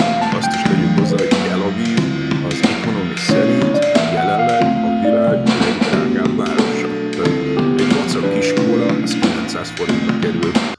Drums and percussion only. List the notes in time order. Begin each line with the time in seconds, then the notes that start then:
0.00 snare
0.20 snare
0.32 kick
0.53 ride
0.65 kick, ride
0.98 kick
1.18 ride
1.31 snare, hi-hat pedal, ride
1.85 ride
1.97 kick, ride
2.31 kick
2.51 ride
2.63 snare, hi-hat pedal, ride
2.84 kick
3.17 ride
3.29 kick, ride
3.62 kick
3.82 ride
3.95 snare, hi-hat pedal, ride
4.49 ride
4.62 kick
5.48 snare
5.60 snare
5.81 snare
5.93 kick, ride
6.25 kick
6.46 ride
6.58 snare, hi-hat pedal, ride
7.13 ride
7.25 kick, ride
7.59 kick
7.78 snare, ride
7.90 snare, hi-hat pedal, ride
8.11 kick, snare
8.44 ride
8.57 kick, ride
8.89 kick
9.11 ride
9.23 snare, hi-hat pedal, ride
9.77 ride
9.89 kick, ride
10.09 kick
10.23 kick
10.43 kick, ride
10.55 snare, hi-hat pedal, ride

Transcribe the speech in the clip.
azt is tegyük hozzá, hogy Tel Aviv az Economist szerint jelenleg a világ legdrágább városa. Tehát egy vacak kiskola az 900 forintba kerül